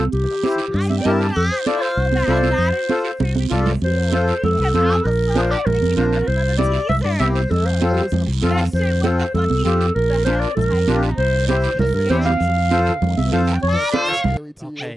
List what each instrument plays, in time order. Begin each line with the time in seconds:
0.12 fingered electric bass C2, clarinet G4, high conga, long guiro
0.43 accordion E4 G4 C5, high conga, short guiro
0.58 short guiro
0.74 fingered electric bass G2, high conga, long guiro
0.90 accordion E5, high conga
0.98 accordion G5
1.05 fingered electric bass G2, accordion E4 G4 A#4 A5, high conga, short guiro
1.21 short guiro
1.36 fingered electric bass F2, clarinet A4, high conga, long guiro
1.52 clarinet C5
1.66 accordion F4 A4 C5, clarinet D5, high conga, short guiro
1.82 clarinet C5, short guiro
1.97 fingered electric bass C2, high conga, long guiro
2.12 high conga
2.28 fingered electric bass C2, accordion F4 A4 D5, high conga, short guiro
2.43 high conga, short guiro
2.58 fingered electric bass F2, high conga, long guiro
2.89 accordion F4 A4 C5, high conga, short guiro
3.05 short guiro
3.20 fingered electric bass C2, high conga, long guiro
3.35 high conga
3.50 fingered electric bass C2, accordion F4 A4 D5, low conga, short guiro
3.66 low conga, short guiro
3.82 fingered electric bass F2, clarinet C5, high conga, long guiro
4.12 accordion F4 A4 C5, clarinet C5, high conga, short guiro
4.28 short guiro
4.43 fingered electric bass F2, clarinet A4, high conga, low conga, long guiro
4.59 fingered electric bass C2
4.74 fingered electric bass F2, accordion F4 A4 C5, clarinet A4, high conga, short guiro
4.91 short guiro
5.05 fingered electric bass A#1, clarinet A#4, high conga, long guiro
5.35 accordion D4 F4 A#4, clarinet C5, high conga, short guiro
5.51 clarinet D5, short guiro
5.66 fingered electric bass A#1, clarinet A#4, high conga, low conga, long guiro
5.81 fingered electric bass F2, high conga
5.96 fingered electric bass A#1, accordion D4 F4 C5, clarinet A#4, high conga, short guiro
6.13 short guiro
6.27 fingered electric bass C2, clarinet C5, high conga, long guiro
6.58 accordion C4 E4 G4, clarinet D5, high conga, short guiro
6.73 short guiro
6.89 fingered electric bass C2, clarinet E5, high conga, low conga, long guiro
7.04 fingered electric bass G2, clarinet D5
7.19 fingered electric bass C2, accordion C4 E4 G4, clarinet E5, high conga, short guiro
7.35 clarinet C5, short guiro
7.50 fingered electric bass F2, clarinet A4, high conga, low conga, long guiro
7.66 clarinet C5
7.80 accordion C4 F4 A4, high conga, short guiro
7.97 short guiro
8.12 fingered electric bass F2, high conga, low conga, long guiro
8.28 fingered electric bass C2
8.42 fingered electric bass F2, accordion C4 F4 A4, high conga, short guiro
8.58 short guiro
8.73 fingered electric bass F2, clarinet C5, high conga, long guiro
9.03 accordion C4 F4 A4, clarinet C5, high conga, short guiro
9.20 short guiro
9.34 fingered electric bass F2, clarinet A4, high conga, low conga, long guiro
9.50 fingered electric bass C2, high conga
9.64 fingered electric bass F2, accordion C4 F4 G4, clarinet A4, high conga, short guiro
9.81 short guiro
9.95 fingered electric bass A#1, clarinet A#4, high conga, long guiro
10.25 accordion D4 F4 A#4, clarinet C5, high conga, short guiro
10.40 clarinet D5, short guiro
10.56 fingered electric bass A#1, clarinet A#4, high conga, low conga, long guiro
10.72 fingered electric bass F2
10.87 fingered electric bass A#1, accordion D4 F4 G4, high conga, short guiro
11.03 short guiro
11.17 fingered electric bass C2, clarinet C5, high conga, long guiro
11.48 accordion E4 G4 C5, clarinet C5, high conga, short guiro
11.64 short guiro
11.79 fingered electric bass C2, clarinet A#4, high conga, low conga, long guiro
11.94 fingered electric bass G2, clarinet A#4
12.09 fingered electric bass E2, accordion E4 G4 C5, clarinet C5, high conga, short guiro
12.25 clarinet F5, high conga, short guiro
12.40 fingered electric bass F2, high conga, long guiro
12.71 accordion F4 A4 C5, high conga, short guiro
12.86 short guiro
13.02 fingered electric bass F2, high conga, low conga, long guiro
13.17 fingered electric bass C2, accordion E5, high conga
13.32 fingered electric bass F2, accordion F4 A4 C5 F5, high conga, short guiro
13.47 accordion G5, short guiro
13.62 fingered electric bass F2, clarinet D5, high conga, long guiro
13.93 accordion F4 A4 C5, high conga, short guiro
14.08 clarinet F5, short guiro
14.24 fingered electric bass C2, high conga, low conga, long guiro